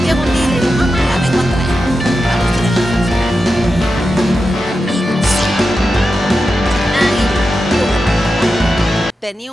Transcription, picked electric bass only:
0, 0, Header, 1, 2, 480
1, 0, Start_track
1, 0, Tempo, 354820
1, 1316, Time_signature, 4, 2, 24, 8
1, 12315, End_track
2, 0, Start_track
2, 0, Title_t, "Picked electric bass"
2, 0, Program_c, 0, 34
2, 115, Note_on_c, 0, 29, 84
2, 327, Note_off_c, 0, 29, 0
2, 361, Note_on_c, 0, 38, 87
2, 571, Note_off_c, 0, 38, 0
2, 580, Note_on_c, 0, 38, 90
2, 800, Note_off_c, 0, 38, 0
2, 853, Note_on_c, 0, 36, 83
2, 1058, Note_off_c, 0, 36, 0
2, 1086, Note_on_c, 0, 29, 82
2, 1294, Note_off_c, 0, 29, 0
2, 1323, Note_on_c, 0, 29, 97
2, 1534, Note_off_c, 0, 29, 0
2, 1564, Note_on_c, 0, 29, 85
2, 1774, Note_off_c, 0, 29, 0
2, 1812, Note_on_c, 0, 29, 80
2, 2019, Note_off_c, 0, 29, 0
2, 2046, Note_on_c, 0, 29, 80
2, 2256, Note_off_c, 0, 29, 0
2, 2288, Note_on_c, 0, 29, 89
2, 2498, Note_off_c, 0, 29, 0
2, 2544, Note_on_c, 0, 38, 90
2, 2747, Note_off_c, 0, 38, 0
2, 2762, Note_on_c, 0, 33, 85
2, 2975, Note_off_c, 0, 33, 0
2, 3025, Note_on_c, 0, 34, 80
2, 3228, Note_off_c, 0, 34, 0
2, 3261, Note_on_c, 0, 34, 94
2, 3466, Note_off_c, 0, 34, 0
2, 3493, Note_on_c, 0, 34, 87
2, 3702, Note_off_c, 0, 34, 0
2, 3748, Note_on_c, 0, 34, 88
2, 3951, Note_off_c, 0, 34, 0
2, 3984, Note_on_c, 0, 34, 88
2, 4189, Note_off_c, 0, 34, 0
2, 4215, Note_on_c, 0, 31, 90
2, 4424, Note_off_c, 0, 31, 0
2, 4481, Note_on_c, 0, 31, 83
2, 4679, Note_off_c, 0, 31, 0
2, 4699, Note_on_c, 0, 29, 85
2, 4907, Note_off_c, 0, 29, 0
2, 4925, Note_on_c, 0, 40, 84
2, 5139, Note_off_c, 0, 40, 0
2, 5163, Note_on_c, 0, 38, 86
2, 5371, Note_off_c, 0, 38, 0
2, 5380, Note_on_c, 0, 38, 92
2, 5605, Note_off_c, 0, 38, 0
2, 5640, Note_on_c, 0, 38, 79
2, 5857, Note_off_c, 0, 38, 0
2, 5876, Note_on_c, 0, 38, 82
2, 6095, Note_off_c, 0, 38, 0
2, 7093, Note_on_c, 0, 31, 102
2, 7238, Note_off_c, 0, 31, 0
2, 7317, Note_on_c, 0, 31, 98
2, 7467, Note_off_c, 0, 31, 0
2, 7562, Note_on_c, 0, 31, 88
2, 7710, Note_off_c, 0, 31, 0
2, 7806, Note_on_c, 0, 38, 99
2, 7953, Note_off_c, 0, 38, 0
2, 8053, Note_on_c, 0, 31, 101
2, 8344, Note_off_c, 0, 31, 0
2, 8516, Note_on_c, 0, 28, 92
2, 8665, Note_off_c, 0, 28, 0
2, 8764, Note_on_c, 0, 31, 93
2, 8911, Note_off_c, 0, 31, 0
2, 9009, Note_on_c, 0, 31, 100
2, 9154, Note_off_c, 0, 31, 0
2, 9267, Note_on_c, 0, 31, 96
2, 9405, Note_off_c, 0, 31, 0
2, 9496, Note_on_c, 0, 31, 94
2, 9638, Note_off_c, 0, 31, 0
2, 9711, Note_on_c, 0, 38, 101
2, 9860, Note_off_c, 0, 38, 0
2, 9960, Note_on_c, 0, 31, 91
2, 10253, Note_off_c, 0, 31, 0
2, 10435, Note_on_c, 0, 28, 95
2, 10582, Note_off_c, 0, 28, 0
2, 10676, Note_on_c, 0, 31, 91
2, 10823, Note_off_c, 0, 31, 0
2, 10913, Note_on_c, 0, 33, 108
2, 11060, Note_off_c, 0, 33, 0
2, 11156, Note_on_c, 0, 33, 101
2, 11302, Note_off_c, 0, 33, 0
2, 11381, Note_on_c, 0, 33, 93
2, 11531, Note_off_c, 0, 33, 0
2, 11634, Note_on_c, 0, 40, 95
2, 11779, Note_off_c, 0, 40, 0
2, 11879, Note_on_c, 0, 33, 106
2, 12169, Note_off_c, 0, 33, 0
2, 12315, End_track
0, 0, End_of_file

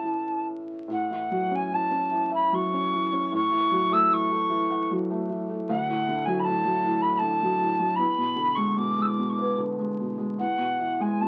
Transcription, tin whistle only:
0, 0, Header, 1, 2, 480
1, 0, Start_track
1, 0, Key_signature, 3, "major"
1, 0, Tempo, 868307
1, 491, Time_signature, 3, 2, 24, 8
1, 491, Tempo, 817439
1, 1931, Tempo, 784314
1, 3371, Tempo, 770218
1, 5291, Tempo, 808625
1, 6772, End_track
2, 0, Start_track
2, 0, Title_t, "Tin whistle"
2, 0, Program_c, 0, 75
2, 0, Note_on_c, 0, 81, 67
2, 256, Note_off_c, 0, 81, 0
2, 510, Note_on_c, 0, 78, 63
2, 878, Note_on_c, 0, 80, 62
2, 887, Note_off_c, 0, 78, 0
2, 987, Note_on_c, 0, 81, 71
2, 995, Note_off_c, 0, 80, 0
2, 1338, Note_off_c, 0, 81, 0
2, 1341, Note_on_c, 0, 83, 71
2, 1461, Note_on_c, 0, 85, 74
2, 1470, Note_off_c, 0, 83, 0
2, 1928, Note_off_c, 0, 85, 0
2, 1932, Note_on_c, 0, 85, 91
2, 2289, Note_on_c, 0, 88, 87
2, 2298, Note_off_c, 0, 85, 0
2, 2412, Note_on_c, 0, 85, 85
2, 2421, Note_off_c, 0, 88, 0
2, 2893, Note_off_c, 0, 85, 0
2, 3367, Note_on_c, 0, 78, 86
2, 3717, Note_on_c, 0, 80, 79
2, 3726, Note_off_c, 0, 78, 0
2, 3803, Note_on_c, 0, 83, 57
2, 3813, Note_off_c, 0, 80, 0
2, 3831, Note_on_c, 0, 81, 94
2, 3840, Note_off_c, 0, 83, 0
2, 4192, Note_on_c, 0, 83, 82
2, 4202, Note_off_c, 0, 81, 0
2, 4293, Note_on_c, 0, 81, 85
2, 4302, Note_off_c, 0, 83, 0
2, 4778, Note_on_c, 0, 83, 84
2, 4788, Note_off_c, 0, 81, 0
2, 5150, Note_on_c, 0, 85, 82
2, 5160, Note_off_c, 0, 83, 0
2, 5287, Note_on_c, 0, 86, 74
2, 5296, Note_off_c, 0, 85, 0
2, 5432, Note_on_c, 0, 88, 48
2, 5441, Note_off_c, 0, 86, 0
2, 5458, Note_on_c, 0, 86, 76
2, 5467, Note_off_c, 0, 88, 0
2, 5597, Note_on_c, 0, 85, 49
2, 5605, Note_off_c, 0, 86, 0
2, 5605, Note_on_c, 0, 86, 73
2, 5614, Note_off_c, 0, 85, 0
2, 5767, Note_off_c, 0, 86, 0
2, 6247, Note_on_c, 0, 78, 65
2, 6617, Note_on_c, 0, 80, 64
2, 6626, Note_off_c, 0, 78, 0
2, 6730, Note_on_c, 0, 81, 75
2, 6739, Note_off_c, 0, 80, 0
2, 6772, Note_off_c, 0, 81, 0
2, 6772, End_track
0, 0, End_of_file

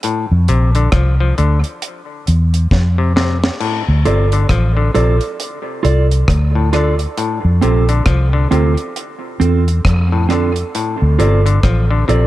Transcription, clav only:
0, 0, Header, 1, 2, 480
1, 0, Start_track
1, 0, Tempo, 892326
1, 23, Time_signature, 4, 2, 24, 8
1, 6598, End_track
2, 0, Start_track
2, 0, Title_t, "Clav"
2, 0, Program_c, 0, 7
2, 22, Note_on_c, 0, 45, 78
2, 138, Note_off_c, 0, 45, 0
2, 262, Note_on_c, 0, 48, 76
2, 378, Note_off_c, 0, 48, 0
2, 405, Note_on_c, 0, 50, 75
2, 483, Note_off_c, 0, 50, 0
2, 502, Note_on_c, 0, 53, 83
2, 618, Note_off_c, 0, 53, 0
2, 648, Note_on_c, 0, 53, 77
2, 724, Note_off_c, 0, 53, 0
2, 742, Note_on_c, 0, 50, 75
2, 858, Note_off_c, 0, 50, 0
2, 1604, Note_on_c, 0, 48, 70
2, 1682, Note_off_c, 0, 48, 0
2, 1700, Note_on_c, 0, 48, 77
2, 1817, Note_off_c, 0, 48, 0
2, 1939, Note_on_c, 0, 45, 83
2, 2056, Note_off_c, 0, 45, 0
2, 2181, Note_on_c, 0, 48, 74
2, 2297, Note_off_c, 0, 48, 0
2, 2329, Note_on_c, 0, 50, 72
2, 2405, Note_off_c, 0, 50, 0
2, 2424, Note_on_c, 0, 53, 87
2, 2539, Note_off_c, 0, 53, 0
2, 2564, Note_on_c, 0, 50, 75
2, 2642, Note_off_c, 0, 50, 0
2, 2660, Note_on_c, 0, 48, 74
2, 2777, Note_off_c, 0, 48, 0
2, 3526, Note_on_c, 0, 45, 72
2, 3602, Note_off_c, 0, 45, 0
2, 3620, Note_on_c, 0, 50, 77
2, 3736, Note_off_c, 0, 50, 0
2, 3860, Note_on_c, 0, 45, 82
2, 3977, Note_off_c, 0, 45, 0
2, 4102, Note_on_c, 0, 48, 79
2, 4217, Note_off_c, 0, 48, 0
2, 4243, Note_on_c, 0, 50, 74
2, 4321, Note_off_c, 0, 50, 0
2, 4340, Note_on_c, 0, 53, 88
2, 4456, Note_off_c, 0, 53, 0
2, 4482, Note_on_c, 0, 50, 76
2, 4560, Note_off_c, 0, 50, 0
2, 4579, Note_on_c, 0, 48, 80
2, 4696, Note_off_c, 0, 48, 0
2, 5446, Note_on_c, 0, 45, 74
2, 5522, Note_off_c, 0, 45, 0
2, 5542, Note_on_c, 0, 50, 79
2, 5657, Note_off_c, 0, 50, 0
2, 5783, Note_on_c, 0, 45, 79
2, 5898, Note_off_c, 0, 45, 0
2, 6019, Note_on_c, 0, 48, 77
2, 6136, Note_off_c, 0, 48, 0
2, 6163, Note_on_c, 0, 50, 76
2, 6241, Note_off_c, 0, 50, 0
2, 6259, Note_on_c, 0, 53, 88
2, 6376, Note_off_c, 0, 53, 0
2, 6404, Note_on_c, 0, 50, 81
2, 6482, Note_off_c, 0, 50, 0
2, 6498, Note_on_c, 0, 48, 76
2, 6598, Note_off_c, 0, 48, 0
2, 6598, End_track
0, 0, End_of_file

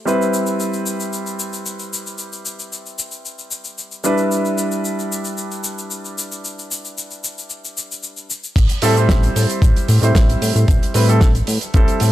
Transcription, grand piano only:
0, 0, Header, 1, 2, 480
1, 0, Start_track
1, 0, Key_signature, 0, "minor"
1, 0, Tempo, 530973
1, 58, Time_signature, 4, 2, 24, 8
1, 10951, End_track
2, 0, Start_track
2, 0, Title_t, "Grand piano"
2, 0, Program_c, 0, 0
2, 49, Note_on_c, 0, 55, 68
2, 56, Note_on_c, 0, 60, 63
2, 63, Note_on_c, 0, 64, 62
2, 69, Note_on_c, 0, 71, 74
2, 3625, Note_off_c, 0, 55, 0
2, 3629, Note_off_c, 0, 60, 0
2, 3633, Note_off_c, 0, 64, 0
2, 3636, Note_off_c, 0, 71, 0
2, 3650, Note_on_c, 0, 55, 70
2, 3656, Note_on_c, 0, 62, 63
2, 3660, Note_on_c, 0, 64, 66
2, 3666, Note_on_c, 0, 71, 78
2, 7466, Note_off_c, 0, 55, 0
2, 7469, Note_off_c, 0, 62, 0
2, 7471, Note_off_c, 0, 64, 0
2, 7474, Note_off_c, 0, 71, 0
2, 7975, Note_on_c, 0, 55, 92
2, 7976, Note_on_c, 0, 60, 84
2, 7979, Note_on_c, 0, 64, 85
2, 7982, Note_on_c, 0, 69, 101
2, 8070, Note_off_c, 0, 55, 0
2, 8071, Note_off_c, 0, 60, 0
2, 8072, Note_off_c, 0, 64, 0
2, 8074, Note_off_c, 0, 69, 0
2, 8092, Note_on_c, 0, 55, 76
2, 8099, Note_on_c, 0, 60, 72
2, 8104, Note_on_c, 0, 64, 73
2, 8112, Note_on_c, 0, 72, 84
2, 9027, Note_off_c, 0, 55, 0
2, 9030, Note_off_c, 0, 60, 0
2, 9033, Note_off_c, 0, 64, 0
2, 9037, Note_off_c, 0, 72, 0
2, 9053, Note_on_c, 0, 55, 74
2, 9061, Note_on_c, 0, 60, 67
2, 9066, Note_on_c, 0, 64, 70
2, 9072, Note_on_c, 0, 72, 81
2, 9866, Note_off_c, 0, 55, 0
2, 9869, Note_off_c, 0, 60, 0
2, 9872, Note_off_c, 0, 64, 0
2, 9875, Note_off_c, 0, 72, 0
2, 9892, Note_on_c, 0, 55, 79
2, 9895, Note_on_c, 0, 60, 73
2, 9899, Note_on_c, 0, 64, 71
2, 9901, Note_on_c, 0, 71, 85
2, 9993, Note_off_c, 0, 55, 0
2, 9995, Note_off_c, 0, 60, 0
2, 9997, Note_off_c, 0, 64, 0
2, 9998, Note_off_c, 0, 71, 0
2, 10021, Note_on_c, 0, 55, 83
2, 10024, Note_on_c, 0, 60, 75
2, 10027, Note_on_c, 0, 64, 76
2, 10030, Note_on_c, 0, 69, 90
2, 10170, Note_off_c, 0, 55, 0
2, 10172, Note_off_c, 0, 60, 0
2, 10174, Note_off_c, 0, 64, 0
2, 10175, Note_off_c, 0, 69, 0
2, 10613, Note_on_c, 0, 55, 82
2, 10618, Note_on_c, 0, 60, 75
2, 10625, Note_on_c, 0, 64, 77
2, 10630, Note_on_c, 0, 69, 92
2, 10951, Note_off_c, 0, 55, 0
2, 10951, Note_off_c, 0, 60, 0
2, 10951, Note_off_c, 0, 64, 0
2, 10951, Note_off_c, 0, 69, 0
2, 10951, End_track
0, 0, End_of_file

